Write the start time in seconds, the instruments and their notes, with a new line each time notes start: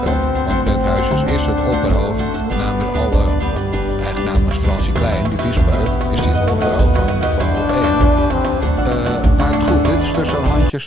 0.05 fm bass D2, nylon-string guitar D3 A3 C4 F#4, trombone C4, cavaquinho D4 A4 C5 F#5, pandeiro, shaker, surdo
0.22 pandeiro, shaker
0.35 cavaquinho D4 A4 C5 F#5, pandeiro, shaker
0.50 fm bass A1, nylon-string guitar A3 C4 F#4, cavaquinho D4 A4 C5 F#5, pandeiro, shaker, surdo
0.66 fm bass A1, nylon-string guitar A2, trombone C4, pandeiro, shaker, surdo
0.82 cavaquinho A4 C5 F#5, pandeiro, shaker
0.96 nylon-string guitar A3 C4 F#4, cavaquinho D4 A4 C5 F#5, pandeiro, shaker, surdo
1.11 fm bass D3, cavaquinho A4 C5 F#5, pandeiro, shaker, surdo
1.27 fm bass D2, nylon-string guitar D3 A3 C4 F#4, trombone D4, cavaquinho D4 A4 C5 F#5, pandeiro, shaker, surdo
1.44 cavaquinho A4 C5 F#5, pandeiro, shaker
1.57 cavaquinho D4 A4 C5 F#5, pandeiro
1.71 nylon-string guitar A3 C4 F#4, cavaquinho D4 A4 C5 F#5, pandeiro, shaker, surdo
1.89 fm bass A1, nylon-string guitar A2, trombone A3, pandeiro, shaker, surdo
2.06 pandeiro, shaker
2.18 nylon-string guitar A3 C4 F#4, cavaquinho D4 A4 C5 F#5, pandeiro
2.32 cavaquinho A4 C5 F#5, pandeiro, shaker, surdo
2.50 fm bass G1, nylon-string guitar G2 G3 B3 D4, trombone B3, cavaquinho D4 G4 B4 D5, pandeiro, shaker, surdo
2.67 pandeiro, shaker
2.79 cavaquinho D4 G4 B4 D5, pandeiro
2.94 fm bass D2, nylon-string guitar G3 B3 D4, cavaquinho D4 G4 B4 D5, pandeiro, shaker, surdo
3.11 fm bass D2, nylon-string guitar D3, trombone D4, pandeiro, shaker, surdo
3.27 cavaquinho G4 B4 D5, pandeiro, shaker
3.40 nylon-string guitar G3 B3 D4, trombone B3, cavaquinho D4 G4 B4 D5, pandeiro, surdo
3.56 fm bass G2, trombone G3, cavaquinho G4 B4 D5, pandeiro, shaker, surdo
3.72 fm bass G1, nylon-string guitar G2 G3 B3 D4, cavaquinho D4 G4 B4 D5, pandeiro, shaker, surdo
3.89 cavaquinho G4 B4 D5, pandeiro, shaker
4.02 cavaquinho D4 G4 B4 D5, pandeiro
4.16 nylon-string guitar G3 B3 D4, cavaquinho D4 G4 B4 D5, pandeiro, shaker, surdo
4.34 fm bass D2, nylon-string guitar D3, pandeiro, shaker, surdo
4.51 pandeiro, tamborim, shaker
4.63 nylon-string guitar G3 B3 D4, cavaquinho D4 G4 B4 D5, surdo, pandeiro
4.78 cavaquinho G4 B4 D5, pandeiro, shaker, surdo
4.95 fm bass E2, nylon-string guitar E3 B3 D4 G4, cavaquinho D4 G4 B4 E5, pandeiro, tamborim, shaker, surdo
5.11 cavaquinho G4 B4 E5, pandeiro, shaker
5.25 muted cavaquinho stroke, pandeiro, tamborim
5.39 nylon-string guitar B3 D4 G4, cavaquinho G4 B4 E5, pandeiro, tamborim, shaker
5.56 fm bass E2, nylon-string guitar B2, trombone B3, cavaquinho D4 G4 B4 E5, pandeiro, shaker, surdo
5.72 nylon-string guitar B3 D4 G4, cavaquinho G4 B4 E5, pandeiro, shaker
5.86 pandeiro, tamborim, shaker, surdo
6.01 pandeiro, tamborim, shaker
6.17 fm bass D#2, nylon-string guitar D#3 B3 D#4 F#4, cavaquinho F#4 B4 D#5 F#5, pandeiro, shaker, surdo
6.33 fm bass F#2, cavaquinho B4 D#5 F#5, pandeiro, shaker
6.47 trombone A3, muted cavaquinho stroke, pandeiro, tamborim, shaker
6.61 nylon-string guitar B3 D#4 F#4, cavaquinho B4 D#5 F#5, pandeiro, tamborim, shaker
6.79 fm bass D#2, nylon-string guitar D#3, trombone B3, pandeiro, shaker, surdo
6.94 nylon-string guitar B3 D#4 F#4, cavaquinho B4 D#5 F#5, pandeiro, tamborim, shaker
7.07 cavaquinho F#4 B4 D#5 F#5, pandeiro, tamborim
7.21 fm bass D#2, nylon-string guitar B3 C4 G4, cavaquinho B4 D#5 F#5, pandeiro, tamborim, shaker
7.39 fm bass E2, nylon-string guitar E3, trombone D4, cavaquinho E4 B4 C5 G5, pandeiro, tamborim, shaker, surdo
7.55 cavaquinho B4 C5 G5, pandeiro, shaker
7.69 muted cavaquinho stroke, pandeiro, tamborim
7.82 nylon-string guitar B3 C4 G4, cavaquinho B4 C5 G5, pandeiro, tamborim, shaker
8.00 fm bass E2, nylon-string guitar E3, cavaquinho E4 B4 C5 G5, pandeiro, shaker, surdo
8.15 nylon-string guitar C4 G4, cavaquinho B4 C5 G5, pandeiro, shaker
8.30 trombone C4, pandeiro, tamborim, surdo
8.45 pandeiro, tamborim, shaker
8.61 fm bass D2, nylon-string guitar D3 F#3 A3 D4, cavaquinho D4 A4 D5 F#5, trombone D4, pandeiro, shaker, surdo
8.77 fm bass A1, cavaquinho A4 D5 F#5, pandeiro, shaker
8.91 muted cavaquinho stroke, pandeiro, tamborim, shaker
9.04 nylon-string guitar F#3 A3 D4, cavaquinho A4 D5 F#5, pandeiro, tamborim, shaker
9.23 fm bass D2, nylon-string guitar A2, trombone D4, pandeiro, shaker, surdo
9.38 nylon-string guitar F#3 A3 D4, cavaquinho A4 D5 F#5, pandeiro, tamborim, shaker
9.52 cavaquinho D4 A4 D5 F#5, pandeiro, tamborim
9.66 fm bass D2, nylon-string guitar B3 D4 G#4, cavaquinho A4 D5 F#5, pandeiro, tamborim, shaker
9.83 fm bass E2, nylon-string guitar E3, cavaquinho E4 G#4 B4 D5, pandeiro, tamborim, shaker, surdo
10.00 cavaquinho G#4 B4 D5, pandeiro, shaker
10.13 trombone B3, muted cavaquinho stroke, pandeiro, tamborim, shaker
10.27 nylon-string guitar B3 D4 G#4, cavaquinho G#4 B4 D5, pandeiro, tamborim, shaker
10.44 fm bass B1, nylon-string guitar B2, trombone D4, cavaquinho E4 G#4 B4 D5, pandeiro, shaker, surdo
10.60 nylon-string guitar B3 D4 G#4, cavaquinho G#4 B4 D5, pandeiro, shaker